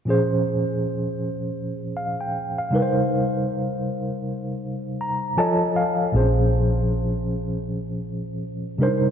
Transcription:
0.05 2.67 A#2 medium
0.05 2.68 F3 medium
0.05 2.69 C#4 medium
0.05 2.69 G#4 medium
0.10 2.70 C5 medium
1.97 2.19 F5 medium
2.21 2.56 G5 medium
2.58 2.94 F5 soft
2.71 5.33 C3 medium
2.71 5.34 G3 medium
2.71 5.34 D#4 soft
2.71 5.35 A#4 soft
2.76 2.82 B4 soft
2.82 5.39 C5 medium
5.01 5.36 A#5 medium
5.37 6.12 F3 medium
5.37 6.13 F4 medium
5.37 6.14 A4 medium
5.37 6.14 C#5 medium
5.37 6.14 D#5 medium
5.37 6.14 G#5 medium
5.37 5.73 A5 medium
5.76 6.11 F5 medium
6.12 8.76 A#1 medium
6.12 8.74 A#2 medium
6.12 8.75 F3 medium
6.12 6.22 C4 soft
6.12 8.76 G#4 medium
6.17 8.77 C5 medium
6.21 8.79 C#4 medium
8.78 9.11 C3 medium
8.78 9.11 G3 medium
8.78 8.88 D4 soft
8.78 9.11 A#4 medium
8.83 9.11 C5 medium
8.87 9.11 D#4 medium

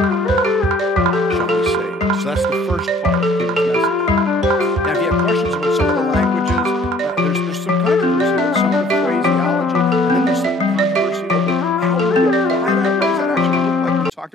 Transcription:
0.00 0.28 G3 medium
0.00 0.11 G4 medium
0.00 0.12 G4 medium
0.00 calabash click soft
0.11 0.28 F4 medium
0.11 calabash click soft
0.27 0.47 B4 medium
0.27 0.80 C5 medium
0.27 calabash thump medium
0.27 calabash click soft
0.38 calabash click medium
0.45 0.79 G4 medium
0.45 0.64 A4 medium
0.63 0.80 G4 medium
0.63 calabash thump medium
0.71 calabash click medium
0.79 1.00 G4 medium
0.79 1.14 D5 medium
0.96 1.31 F3 medium
0.96 1.16 F4 medium
0.96 calabash thump medium
1.06 calabash click medium
1.13 1.35 G4 medium
1.13 1.48 A4 medium
1.30 1.83 F4 medium
1.30 1.48 F4 medium
1.30 calabash thump medium
1.40 calabash click soft
1.48 1.84 F4 medium
1.48 1.83 A4 medium
1.48 calabash click soft
1.66 2.18 G4 medium
1.66 calabash thump medium
1.75 calabash click soft
1.93 calabash click soft
2.01 2.35 G3 medium
2.01 calabash thump medium
2.01 calabash click soft
2.10 calabash click soft
2.18 calabash click soft
2.35 2.87 C5 medium
2.35 calabash thump medium
2.35 calabash click soft
2.45 calabash click soft
2.52 2.86 G4 medium
2.70 calabash thump medium
2.79 calabash click soft
2.88 3.22 D5 medium
3.05 3.39 F3 medium
3.05 calabash thump medium
3.14 calabash click soft
3.23 3.55 A4 medium
3.40 3.91 F4 medium
3.49 calabash click soft
3.56 3.90 A4 medium
3.56 calabash click soft
3.73 3.93 E4 medium
3.73 4.25 G4 medium
3.84 calabash click soft
3.91 4.11 F4 loud
4.00 calabash click soft
4.08 4.42 G3 medium
4.08 4.25 E4 medium
4.08 calabash thump medium
4.08 calabash click soft
4.18 calabash click soft
4.26 4.41 D4 medium
4.26 calabash click soft
4.43 4.62 G4 loud
4.43 4.94 C5 medium
4.43 calabash thump medium
4.51 calabash click soft
4.61 4.76 F4 medium
4.61 4.94 G4 medium
4.76 4.95 G4 medium
4.76 calabash thump medium
4.85 calabash click soft
4.94 5.45 F4 loud
4.94 5.28 D5 medium
5.11 5.45 F3 medium
5.11 calabash thump medium
5.11 calabash click soft
5.19 calabash click soft
5.28 5.62 A4 medium
5.28 calabash click soft
5.45 5.97 F4 medium
5.45 calabash thump medium
5.53 calabash click soft
5.63 5.82 F4 medium
5.63 5.97 A4 medium
5.80 6.00 D4 medium
5.80 6.31 G4 medium
5.80 calabash thump medium
5.89 calabash click soft
5.98 6.16 C4 medium
6.14 6.48 G3 medium
6.14 7.00 B3 medium
6.14 calabash thump medium
6.23 calabash click soft
6.41 calabash click soft
6.48 7.00 C6 medium
6.48 calabash thump medium
6.58 calabash click soft
6.65 7.00 G4 medium
6.65 calabash click soft
6.83 calabash thump medium
6.92 calabash click soft
6.99 7.34 D5 medium
7.10 calabash click soft
7.17 7.52 F3 medium
7.17 7.34 F4 medium
7.35 7.86 F4 medium
7.69 8.03 F3 medium
7.86 8.38 A4 medium
7.86 8.04 A4 medium
8.03 8.20 C4 medium
8.03 8.22 F4 loud
8.20 8.40 G4 loud
8.20 8.71 D5 medium
8.38 8.57 D4 medium
8.38 8.89 E5 medium
8.56 8.90 G3 medium
8.56 8.73 B3 medium
8.72 8.81 D4 medium
8.72 9.24 D5 medium
8.89 9.09 D4 medium
8.89 9.24 G4 medium
8.89 9.41 E5 medium
9.08 9.23 B3 medium
9.23 9.59 F3 medium
9.23 9.39 C4 medium
9.23 9.76 F4 medium
9.43 9.62 D4 medium
9.61 9.78 C4 medium
9.75 10.10 F3 medium
9.75 10.45 B3 medium
9.92 10.44 A4 medium
10.10 10.27 C4 medium
10.27 10.77 D5 medium
10.44 10.94 E5 medium
10.60 10.95 G3 medium
10.79 11.30 D5 medium
10.95 11.30 G4 medium
10.95 11.47 E5 medium
11.30 11.64 F3 medium
11.30 11.47 F4 medium
11.46 11.65 C4 medium
11.46 11.99 F4 medium
11.63 11.80 E4 medium
11.79 11.95 F4 loud
11.83 12.16 F3 medium
11.96 12.14 F4 loud
11.96 12.51 A4 medium
12.12 12.33 C4 medium
12.12 12.32 A4 loud
12.30 12.47 G4 loud
12.30 12.83 D5 medium
12.45 12.64 F4 loud
12.50 13.01 E5 medium
12.65 13.02 G3 medium
12.65 12.82 G4 medium
12.83 13.02 G4 medium
12.83 13.36 D5 medium
13.01 13.19 E4 medium
13.01 13.36 G4 medium
13.01 13.53 E5 medium
13.18 13.36 D4 medium
13.35 13.71 F3 medium
13.35 14.10 C4 medium
13.35 13.52 F4 medium
13.53 14.05 F4 medium
13.88 14.10 F3 medium
14.05 14.10 A4 medium

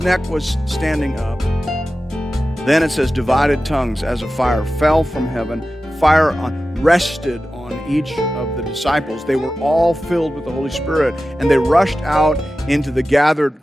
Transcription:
0.00 0.44 F1 medium
0.00 0.46 F3 medium
0.00 0.68 A3 medium
0.00 0.68 D#4 medium
0.00 0.68 G4 medium
0.00 cross-stick medium
0.00 closed hi-hat soft
0.24 closed hi-hat soft
0.47 1.14 C2 loud
0.47 1.39 C3 medium
0.47 kick medium
0.47 closed hi-hat medium
0.71 1.37 A3 medium
0.71 1.38 D#4 medium
0.71 1.38 G4 medium
0.71 cross-stick medium
0.71 closed hi-hat soft
0.94 closed hi-hat soft
0.99 1.40 C5 medium
1.17 1.39 F1 loud
1.17 closed hi-hat soft
1.40 1.62 F1 loud
1.40 2.32 F3 medium
1.40 1.88 A3 medium
1.40 1.88 D#4 medium
1.40 1.88 G4 medium
1.40 kick medium
1.40 cross-stick medium
1.40 closed hi-hat medium
1.46 1.66 D#5 medium
1.63 2.30 F1 medium
1.63 closed hi-hat soft
1.67 1.80 F5 loud
1.86 closed hi-hat soft
2.10 2.54 A3 medium
2.10 2.54 D#4 medium
2.10 2.54 G4 medium
2.10 closed hi-hat soft
2.33 2.55 C2 loud
2.33 3.25 C3 medium
2.33 kick medium
2.33 cross-stick medium
2.33 closed hi-hat medium
2.57 2.78 A1 medium
2.57 3.23 A3 medium
2.57 3.23 D#4 medium
2.57 3.24 G4 medium
2.57 closed hi-hat soft
2.80 3.02 G1 medium
2.80 closed hi-hat soft
3.03 3.24 F1 loud
3.03 kick medium
3.03 cross-stick medium
3.03 closed hi-hat soft
3.27 4.16 F1 medium
3.27 4.18 F3 medium
3.27 3.73 A3 medium
3.27 3.74 E4 medium
3.27 3.74 G4 medium
3.27 3.52 D5 loud
3.53 4.21 E5 loud
3.97 4.40 A3 medium
3.97 4.40 E4 medium
3.97 4.40 G4 medium
4.20 4.42 C2 medium
4.20 5.11 C3 medium
4.20 4.45 C5 medium
4.43 4.87 C2 loud
4.43 5.10 A3 medium
4.43 5.10 E4 medium
4.43 5.10 G4 medium
4.43 4.91 A4 medium
4.90 5.01 F1 loud
4.90 5.15 G4 medium
5.13 6.02 A#1 medium
5.13 6.04 A#2 medium
5.13 5.59 G3 medium
5.13 5.60 C#4 medium
5.13 5.60 F4 medium
5.13 5.38 A4 medium
5.39 5.61 G4 medium
5.62 6.27 G4 medium
5.83 6.26 G3 medium
5.83 6.26 C#4 medium
5.83 6.26 F4 medium
6.06 6.28 F2 medium
6.06 6.97 F3 medium
6.29 6.73 F2 medium
6.29 6.72 G3 medium
6.29 6.73 C#4 medium
6.29 6.73 F4 medium
6.76 6.87 A#1 loud
6.76 7.66 G3 medium
6.76 7.66 C4 medium
6.76 7.66 E4 medium
6.99 7.88 A1 medium
6.99 7.90 A2 medium
6.99 7.22 D5 loud
7.23 7.70 E5 loud
7.69 8.12 G3 medium
7.69 8.13 C4 medium
7.69 8.13 E4 medium
7.69 8.10 C5 loud
7.92 8.14 C2 medium
7.92 8.84 A2 medium
8.10 8.17 A#4 medium
8.16 8.59 C2 medium
8.16 8.82 G3 medium
8.16 8.83 C4 medium
8.16 8.83 E4 medium
8.16 8.65 A4 loud
8.62 8.73 A1 medium
8.62 8.88 G4 medium
8.86 9.75 D2 medium
8.86 9.77 D3 medium
8.86 9.32 A3 medium
8.86 9.33 C4 medium
8.86 9.33 F4 medium
8.86 8.94 A4 medium
9.10 9.34 C5 medium
9.35 9.99 A4 medium
9.56 9.99 A3 medium
9.56 9.99 C4 medium
9.56 9.99 F4 medium
9.78 10.00 A1 medium
9.78 10.70 A2 medium
10.02 10.46 A1 medium
10.02 10.45 A3 medium
10.02 10.45 C4 medium
10.02 10.46 F4 medium
10.49 10.60 D2 medium
10.49 11.38 F3 medium
10.49 11.39 C4 medium
10.49 11.39 D#4 medium
10.71 11.61 C#2 medium
10.71 11.63 C#3 medium
10.71 10.96 C#5 medium
10.71 kick medium
10.71 closed hi-hat soft
10.95 11.43 C5 medium
10.95 closed hi-hat soft
11.18 cross-stick medium
11.18 closed hi-hat soft
11.42 11.85 F3 medium
11.42 11.85 C4 medium
11.42 11.85 D#4 medium
11.42 11.91 A#4 medium
11.42 kick soft
11.42 closed hi-hat soft
11.65 11.87 G#1 medium
11.65 12.56 G#2 medium
11.65 kick medium
11.65 closed hi-hat soft
11.88 12.32 G#1 medium
11.88 12.55 F3 medium
11.88 12.55 C4 medium
11.88 12.55 D#4 medium
11.88 12.14 C5 medium
11.88 cross-stick medium
11.88 closed hi-hat soft
12.12 12.35 C#5 medium
12.12 closed hi-hat soft
12.35 12.46 G2 loud
12.35 kick medium
12.35 closed hi-hat soft
12.39 13.03 E5 loud
12.58 13.15 C2 medium
12.58 13.15 C3 medium
12.58 13.05 G3 medium
12.58 13.05 A#3 soft
12.58 13.05 E4 medium
12.58 kick medium
12.58 cross-stick medium
12.58 closed hi-hat soft
12.82 closed hi-hat soft
13.05 closed hi-hat soft

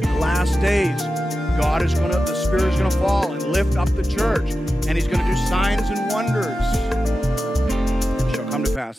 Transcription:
0.00 0.78 C2 loud
0.00 8.76 D#3 medium
0.00 1.59 A#3 loud
0.00 5.10 A#3 medium
0.00 1.60 D4 medium
0.00 0.20 D4 medium
0.00 5.10 F4 loud
0.00 5.10 D5 medium
0.00 0.54 A5 loud
0.00 kick loud
0.00 cabasa soft
0.05 1.60 D#3 medium
0.05 1.61 F4 loud
0.21 cabasa soft
0.35 0.66 A#4 medium
0.35 open hi-hat medium
0.35 cabasa medium
0.53 1.02 G5 loud
0.53 cabasa soft
0.67 0.98 D4 medium
0.67 cross-stick medium
0.67 cabasa soft
0.84 mid tom medium
0.84 cabasa soft
0.99 1.30 F4 medium
0.99 1.96 F5 loud
0.99 open hi-hat medium
0.99 cabasa medium
1.16 cabasa soft
1.31 1.48 D4 medium
1.31 cabasa soft
1.48 1.72 A#1 loud
1.61 2.56 D#3 medium
1.61 2.55 A#3 medium
1.61 2.55 D4 medium
1.61 2.57 F4 medium
1.61 1.80 G4 loud
1.61 kick loud
1.61 open hi-hat medium
1.61 cabasa medium
1.80 2.04 D#2 loud
1.80 cross-stick medium
1.80 mid tom medium
1.80 cabasa soft
1.95 2.12 D4 medium
1.95 2.56 D5 medium
1.95 cabasa soft
2.12 2.23 C2 medium
2.12 cabasa soft
2.27 2.58 A#4 medium
2.27 open hi-hat medium
2.27 cabasa medium
2.44 2.55 G1 loud
2.44 cabasa soft
2.57 3.01 C2 loud
2.57 4.16 D#3 medium
2.57 4.14 A#3 loud
2.57 4.15 D4 medium
2.57 2.90 D4 medium
2.57 4.16 F4 loud
2.57 3.51 C5 medium
2.57 cabasa soft
2.76 mid tom medium
2.76 cabasa soft
2.91 3.22 F4 medium
2.91 open hi-hat medium
2.91 cabasa medium
3.08 3.19 C2 loud
3.08 cabasa soft
3.23 3.40 D4 medium
3.23 cross-stick medium
3.23 cabasa soft
3.40 cabasa soft
3.54 4.13 C2 medium
3.54 3.71 G4 loud
3.54 open hi-hat medium
3.54 cabasa medium
3.72 mid tom medium
3.72 cabasa soft
3.87 4.03 D4 medium
3.87 kick loud
3.87 cabasa soft
4.04 cabasa soft
4.16 4.32 G1 medium
4.16 5.11 D#3 medium
4.16 5.10 A#3 medium
4.16 5.10 D4 medium
4.16 4.49 A#4 medium
4.16 open hi-hat medium
4.16 cabasa medium
4.20 5.12 F4 medium
4.36 kick loud
4.36 cross-stick medium
4.36 cabasa soft
4.50 4.81 D4 medium
4.50 cabasa soft
4.68 kick medium
4.68 mid tom medium
4.68 cabasa soft
4.82 5.07 G1 medium
4.82 5.13 F4 medium
4.82 open hi-hat medium
4.82 cabasa medium
5.00 cabasa soft
5.12 5.89 F1 loud
5.12 6.70 A3 medium
5.12 8.76 A3 medium
5.12 6.70 C4 medium
5.12 8.76 C4 medium
5.12 5.31 D#4 medium
5.12 6.71 D#4 medium
5.12 8.76 F4 loud
5.12 5.56 A5 loud
5.12 kick loud
5.12 cabasa soft
5.17 6.72 G4 loud
5.32 mid tom medium
5.32 cabasa soft
5.46 5.63 C5 medium
5.46 open hi-hat medium
5.46 cabasa medium
5.56 5.65 A5 medium
5.63 6.11 G5 loud
5.63 cabasa soft
5.78 5.95 D#4 medium
5.78 cross-stick medium
5.78 cabasa soft
5.96 cabasa soft
6.09 6.41 D#5 medium
6.09 7.04 F5 loud
6.09 open hi-hat medium
6.09 cabasa medium
6.28 mid tom medium
6.28 cabasa soft
6.42 6.73 D#4 medium
6.42 cabasa soft
6.59 6.83 D#1 loud
6.72 7.65 A3 medium
6.72 7.66 C4 medium
6.72 7.67 D#4 medium
6.72 7.67 G4 medium
6.72 7.05 A4 medium
6.72 kick loud
6.72 open hi-hat medium
6.72 cabasa medium
6.91 7.15 A1 loud
6.91 cross-stick medium
6.91 cabasa soft
7.05 7.23 D#4 medium
7.05 7.70 D5 medium
7.05 cabasa soft
7.23 7.34 F1 medium
7.23 mid tom medium
7.23 cabasa soft
7.38 7.54 C5 loud
7.38 open hi-hat medium
7.38 cabasa medium
7.55 7.66 C2 loud
7.55 cabasa soft
7.68 8.12 F1 loud
7.68 8.76 A3 loud
7.68 8.76 C4 medium
7.68 7.86 D#4 medium
7.68 8.76 D#4 medium
7.68 8.65 C5 medium
7.68 cabasa soft
7.72 8.76 G4 loud
7.87 cabasa soft
8.02 8.32 D#5 medium
8.02 open hi-hat medium
8.02 cabasa medium
8.19 8.30 F1 medium
8.19 mid tom medium
8.19 cabasa soft
8.33 8.64 D#4 medium
8.33 cross-stick medium
8.33 cabasa soft
8.51 cabasa soft
8.65 8.76 F1 medium
8.65 8.76 A4 medium
8.65 open hi-hat loud
8.65 cabasa medium

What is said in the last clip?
in the last days, God is going to, the Spirit is going to fall and lift up the church, and he's going to do signs and wonders. And it shall come to pass